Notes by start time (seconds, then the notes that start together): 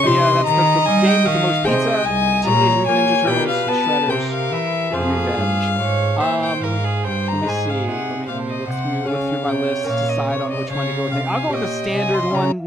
0.03 D#4 G4 C5 D#5 C6
0.08 C3
0.46 D#3 A#5
0.85 G3 G#5
1.06 G5
1.26 D#3 F5
1.64 C3 D#4 G#4 C5 D#5 G5
1.68 C3
2.06 C2 G#5
2.44 F4 G4 C#5 A#5
2.48 A#2
2.87 A#3 G#5
3.25 B2 F4 G4 D5 G5
3.29 B2 B4
3.48 F5
3.68 B3 A5
4.07 C3 G4 A#4 C5 G5
4.11 C3 A#4
4.32 F5
4.52 E3 E5
4.90 F4 G#4 C5 F5
4.94 F2 G#4
5.37 G2
5.78 G#2 C#5
6.20 A#2 C5 E5
6.43 G5
6.63 G#2 A#4 F5
6.84 G#4
7.04 G2 C5 G5
7.28 A#5
7.41 G#3 D#4 G#4
7.45 G#2 G#4 C5 G#5
7.69 F5
7.88 C3 F#5
8.28 A#2 C5 F5
8.50 D#5
8.68 C3 F#5
9.04 C#4 G#4 C#5 F5
9.08 C#3
9.48 C3 G5
9.84 C#4 A#4 C#5
9.89 A#2 F5
10.09 D#5
10.29 C3 C#5
10.51 D#5
10.70 C#3 C#5 F5
11.11 C3 F5
11.32 G#5
11.48 A#2 C#4 G4 C#5
11.53 A#2 D#5 G5
11.93 C3 G#5
12.14 C6
12.30 C#3 C#4 F4 C#5
12.34 C#3 A#5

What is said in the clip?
the uh that's that's the game with the most pizza teenage mutant ninja turtles shredders revenge. Um let me see. Let me let me look through look through my list decide on which one to go with i'll go with a standard one